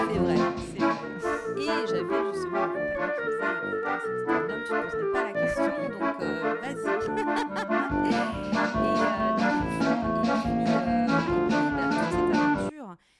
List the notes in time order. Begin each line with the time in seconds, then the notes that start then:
0.05 F3 F4
0.14 F2, kick
0.25 snare
0.35 A3 C4 F4, snare
0.56 A1, kick, snare
0.78 A3 C#4 E4, snare
0.89 snare
1.02 D2 A#4
1.22 A3 D4 F4 A4
1.35 A#4
1.44 A#1 A4
1.55 G4
1.66 A3 D4 E4 A4
1.87 A1 A4
1.99 F4
2.09 A3 C#4 E4 G4
2.31 E2 F4
2.52 A3 C#4 G4
2.74 D2 D5
2.96 A3 D4 F4 C#5
3.07 D5
3.18 D2 A#4
3.27 A4
3.39 A3 D4 F4 A#4
3.61 G1 A#4
3.72 A4
3.82 B3 D4 G4 A#4
4.04 B1 A4
4.26 C#2 B3 D4 E4 A4
4.47 D2 A#4
4.69 A3 D4 F4 A4
4.81 A#4
4.91 A1 A4
5.02 G4
5.13 A3 D4 F4
5.34 A1 D5
5.55 A3 C#4 E4 C#5
5.68 D5
5.76 A1 C#5
5.89 A#4
5.99 A3 C#4 E4
6.20 D2 A#4
6.41 A3 D4 F4 A4
6.48 A4
6.55 A#4
6.63 A1
6.76 A4
6.84 A3 D4 F4 G4
6.97 A4
7.06 D2 D4
7.26 A3 D4 F4
7.47 D2 G3
7.69 A3 D4 F4
7.78 C#4
7.90 G1 D4, kick
8.10 G3 A#3 D4, snare
8.23 A3
8.32 D2 G3, kick
8.42 snare
8.52 G3 A3 A#3 D4, snare
8.63 G3, snare
8.73 G1 A3, kick
8.95 G3 A#3 D4, snare
9.06 snare
9.17 G#1 A3, kick
9.37 G3 A#3 D4, snare
9.49 D4, snare
9.53 D4 E4
9.59 A1 E4, kick
9.70 snare
9.80 E3 A3 C#4, snare
9.90 A#3, snare
10.02 E2 A3, kick
10.23 E3 A3 A#3 C#4, snare
10.33 A3, snare
10.43 A1 A#3, kick
10.66 E3 A3 C#4, snare
10.85 G2 A#3, kick
11.07 E2 E3 A3 C#4, snare
11.18 E4, snare
11.27 D2 F3 F4, kick
11.49 D3 F3 A3 D4, snare
11.69 A1 C#3 C#4, kick
11.81 snare
11.90 D3 F3 A3 D4, snare
12.01 E3 E4, snare
12.11 D2 F3 F4, kick
12.33 D3 F3 A3 D4, snare
12.54 A#1 G2 G3, kick, snare